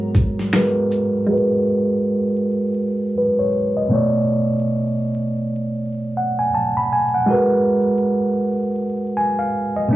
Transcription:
0.00 1.24 G#2 medium
0.00 1.24 F#3 medium
0.00 0.48 G#3 medium
0.00 1.24 B3 medium
0.00 0.49 F#4 medium
0.00 0.51 A#4 medium
0.00 0.52 C#5 medium
0.00 1.24 A#5 medium
0.15 kick medium
0.15 closed hi-hat soft
0.15 shaker soft
0.39 snare soft
0.53 1.25 G#3 medium
0.53 1.27 F#4 soft
0.53 1.30 A#4 medium
0.53 1.30 B4 medium
0.53 finger snap medium
0.53 snare loud
0.53 closed hi-hat medium
0.91 shaker soft
1.26 3.86 G#3 medium
1.26 3.87 F#4 medium
1.31 3.13 A#4 medium
1.31 3.14 B4 medium
3.18 3.38 B4 medium
3.39 3.74 C#5 medium
3.77 4.12 D#5 medium
3.89 6.48 B2 medium
3.89 6.49 A3 medium
3.93 6.50 C#5 medium
3.93 6.52 D5 medium
6.17 6.37 F#5 medium
6.39 6.53 G#5 medium
6.54 6.75 A5 medium
6.77 6.91 B5 medium
6.93 7.12 G#5 medium
7.14 7.49 F#5 medium
7.26 9.86 G#3 medium
7.26 9.87 F#4 medium
7.31 9.88 A#4 medium
7.31 9.89 B4 medium
9.17 9.37 G#5 medium
9.39 9.74 F5 medium
9.76 9.95 D#5 medium
9.88 9.95 B2 medium
9.88 9.95 A3 medium

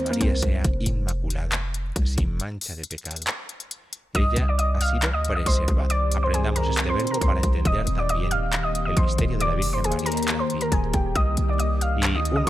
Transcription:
0.06 0.19 A#4 medium
0.06 closed hi-hat medium
0.11 0.19 A#3 medium
0.11 closed hi-hat medium
0.21 0.42 C2 loud
0.21 0.62 C4 medium
0.21 0.62 C5 medium
0.21 kick loud
0.21 closed hi-hat medium
0.42 0.64 C2 loud
0.42 kick loud
0.42 closed hi-hat medium
0.64 0.86 F1 loud
0.64 kick loud
0.64 closed hi-hat medium
0.86 1.92 F1 loud
0.86 closed hi-hat medium
1.09 closed hi-hat medium
1.30 closed hi-hat medium
1.52 clap loud
1.52 closed hi-hat medium
1.74 closed hi-hat medium
1.96 2.17 C2 loud
1.96 kick loud
1.96 closed hi-hat medium
2.18 2.40 F1 loud
2.18 kick loud
2.18 closed hi-hat medium
2.40 closed hi-hat medium
2.61 open hi-hat medium
2.84 closed hi-hat medium
2.91 closed hi-hat medium
2.98 closed hi-hat soft
3.05 closed hi-hat medium
3.11 closed hi-hat medium
3.16 closed hi-hat medium
3.22 closed hi-hat medium
3.27 clap loud
3.27 closed hi-hat medium
3.49 closed hi-hat soft
3.60 closed hi-hat medium
3.71 closed hi-hat medium
3.93 closed hi-hat medium
4.15 4.36 C2 loud
4.15 12.49 D#3 medium
4.15 7.62 C4 medium
4.15 12.49 G4 medium
4.15 4.46 D#5 medium
4.15 4.46 D#6 loud
4.15 kick loud
4.15 closed hi-hat medium
4.36 5.15 C2 loud
4.36 closed hi-hat medium
4.48 4.57 D5 medium
4.48 4.57 D6 medium
4.58 4.77 D#5 medium
4.58 4.76 D#6 medium
4.58 closed hi-hat medium
4.81 5.12 F5 medium
4.81 5.12 F6 medium
4.81 closed hi-hat medium
5.02 clap loud
5.02 closed hi-hat medium
5.13 5.31 D2 loud
5.13 5.32 D#5 medium
5.13 5.31 D#6 medium
5.25 closed hi-hat medium
5.30 5.45 C2 loud
5.35 5.45 D#5 medium
5.35 5.44 D#6 medium
5.46 5.67 C2 loud
5.46 5.88 C5 medium
5.46 5.87 C6 medium
5.46 kick loud
5.46 closed hi-hat medium
5.68 6.96 C2 loud
5.68 kick loud
5.68 closed hi-hat medium
5.90 6.21 D5 medium
5.90 6.21 D6 loud
5.90 closed hi-hat medium
6.12 closed hi-hat medium
6.23 6.32 C5 medium
6.23 6.32 C6 medium
6.34 6.52 G#4 medium
6.34 6.52 G#5 medium
6.34 closed hi-hat medium
6.56 6.87 A#4 medium
6.56 6.87 A#5 medium
6.56 closed hi-hat medium
6.77 clap loud
6.77 closed hi-hat medium
6.89 7.07 C5 medium
6.89 7.07 C6 medium
7.00 closed hi-hat soft
7.07 7.19 A#5 medium
7.07 closed hi-hat medium
7.11 7.20 A#4 medium
7.11 closed hi-hat medium
7.21 7.42 C2 loud
7.21 7.63 C5 medium
7.21 7.62 C6 medium
7.21 kick loud
7.21 closed hi-hat medium
7.43 7.64 C2 loud
7.43 kick loud
7.43 closed hi-hat medium
7.65 7.86 D#1 loud
7.65 11.12 A#3 medium
7.65 7.97 D#5 medium
7.65 7.96 D#6 loud
7.65 kick loud
7.65 closed hi-hat medium
7.87 8.93 D#1 loud
7.87 closed hi-hat medium
7.98 8.08 D5 medium
7.98 8.07 D6 medium
8.09 8.28 D#5 medium
8.09 8.27 D#6 medium
8.09 closed hi-hat medium
8.31 8.62 F5 medium
8.31 8.62 F6 medium
8.31 closed hi-hat medium
8.52 clap loud
8.52 closed hi-hat medium
8.63 8.82 D#5 medium
8.63 8.81 D#6 medium
8.75 closed hi-hat medium
8.85 8.95 D#5 medium
8.85 8.94 D#6 medium
8.97 9.18 A#1 loud
8.97 9.38 C5 medium
8.97 9.38 C6 medium
8.97 kick loud
8.97 closed hi-hat medium
9.18 9.64 D#1 loud
9.18 kick loud
9.18 closed hi-hat medium
9.40 9.72 D5 medium
9.40 9.71 D6 loud
9.40 closed hi-hat medium
9.62 9.94 F1 loud
9.62 open hi-hat medium
9.73 9.83 C5 medium
9.73 9.82 C6 medium
9.84 10.03 G#4 medium
9.84 10.02 G#5 medium
9.84 closed hi-hat medium
9.92 closed hi-hat medium
9.99 closed hi-hat soft
10.06 10.37 A#4 medium
10.06 10.37 A#5 medium
10.06 closed hi-hat medium
10.12 closed hi-hat medium
10.17 closed hi-hat medium
10.23 closed hi-hat medium
10.28 clap loud
10.28 closed hi-hat medium
10.39 10.58 C5 medium
10.39 10.57 C6 medium
10.50 closed hi-hat medium
10.61 10.71 A#4 medium
10.61 10.70 A#5 medium
10.61 closed hi-hat medium
10.72 10.93 D#1 loud
10.72 10.90 G#4 medium
10.72 10.90 G#5 medium
10.72 kick loud
10.72 closed hi-hat loud
10.94 11.15 D#1 loud
10.94 11.12 G4 medium
10.94 11.12 G5 medium
10.94 kick loud
10.94 closed hi-hat medium
11.15 11.37 C2 loud
11.15 12.49 C4 medium
11.15 11.47 D#5 medium
11.15 11.46 D#6 loud
11.15 kick loud
11.15 closed hi-hat medium
11.37 12.16 C2 loud
11.37 closed hi-hat medium
11.49 11.58 D5 medium
11.49 11.58 D6 medium
11.59 11.78 D#5 medium
11.59 11.77 D#6 medium
11.59 closed hi-hat medium
11.81 12.12 F5 medium
11.81 12.12 F6 medium
11.81 closed hi-hat medium
12.03 clap loud
12.03 closed hi-hat medium
12.14 12.32 D2 loud
12.14 12.33 D#5 medium
12.14 12.32 D#6 medium
12.25 closed hi-hat medium
12.31 12.46 C2 loud
12.36 12.45 D#5 medium
12.36 12.45 D#6 medium

